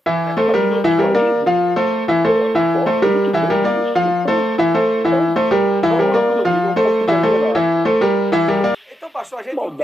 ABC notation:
X:1
M:4/4
L:1/8
Q:1/4=192
K:Aphr
V:1 name="Grand piano"
[E,Ee]2 [A,Ac] [G,GB]2 [E,Ee] [G,GB] [B,Bd]- | [B,Bd] [F,Ff]2 [A,Ac]2 [E,Ee] [A,Ac]2 | [E,Ee]2 [A,Ac] [G,GB]2 [E,Ee] [G,GB] [B,Bd]- | [B,Bd] [F,Ff]2 [A,Ac]2 [E,Ee] [A,Ac]2 |
[E,Ee]2 [A,Ac] [G,GB]2 [E,Ee] [G,GB] [B,Bd]- | [B,Bd] [F,Ff]2 [A,Ac]2 [E,Ee] [A,Ac]2 | [E,Ee]2 [A,Ac] [G,GB]2 [E,Ee] [G,GB] [B,Bd] |]